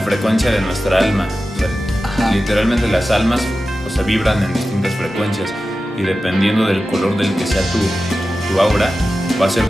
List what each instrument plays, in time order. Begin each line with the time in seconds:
Already playing: fingered electric bass G2, clean electric guitar G2 D3 G3 A#3 D4 A4 C5, string machine G4 A5 D6
0.10 clean electric guitar D3 G3 A#3 D4 A4, open hi-hat
0.14 clean electric guitar G2
0.40 fingered electric bass G1, clean electric guitar G2 D3 G3 A#3 D4 A4 A#4, string machine C6, kick, open hi-hat
0.71 open hi-hat
1.00 clean electric guitar A4, snare, open hi-hat
1.29 open hi-hat
1.59 fingered electric bass D2, clean electric guitar D5, kick, open hi-hat
1.89 fingered electric bass G1, kick, open hi-hat
2.18 clean electric guitar D5, snare, open hi-hat
2.47 clean electric guitar G2 D3 G3 A#3 D4 A4, open hi-hat
2.76 fingered electric bass C2, clean electric guitar C3 F3 G3 C4 F4 C5, string machine G4 C5 G5, kick, open hi-hat
3.07 open hi-hat
3.36 clean electric guitar A#4, snare, open hi-hat
3.66 clean electric guitar C5, open hi-hat
3.95 fingered electric bass C2, clean electric guitar G4, kick, open hi-hat
4.25 fingered electric bass C3, kick, open hi-hat
4.55 snare, open hi-hat
4.85 clean electric guitar C3 F3 G3 C4 F4 A4, open hi-hat
5.14 clean electric guitar A#2 D3 F3 A3 D4 F4, string machine D5 A5 A#5
5.45 clean electric guitar A#4
6.04 clean electric guitar C5
6.32 clean electric guitar F3 A3 C4 E4, string machine E5 C6
6.93 snare
7.22 snare
7.37 snare
7.50 clean electric guitar F2 C3 F3 A3 C4 F4 C5, fingered electric bass F2, string machine A4 C5 F5 C6, glockenspiel C6, kick, crash
7.81 open hi-hat
8.10 clean electric guitar F2 C3 F3 A3 C4 F4 D5, glockenspiel D6, snare, clap, open hi-hat
8.40 clean electric guitar F2 C3 F3 A3 C4 F4, open hi-hat
8.69 clean electric guitar F2 C3 F3 A3 C4 F4 C5, fingered electric bass F2, glockenspiel C6, kick, open hi-hat
9.00 fingered electric bass F3, kick, open hi-hat
9.29 clean electric guitar F2 C3 F3 A3 C4 F4, snare, clap, open hi-hat
9.58 fingered electric bass C2, clean electric guitar F2 C3 F3 A3 C4 F4 A4, glockenspiel A5, kick, open hi-hat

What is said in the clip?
frecuencia de nuestra alma. O sea, Ajá. literalmente las almas, o sea, vibran en distintas frecuencias y dependiendo del color del que sea tu, tu aura, va a ser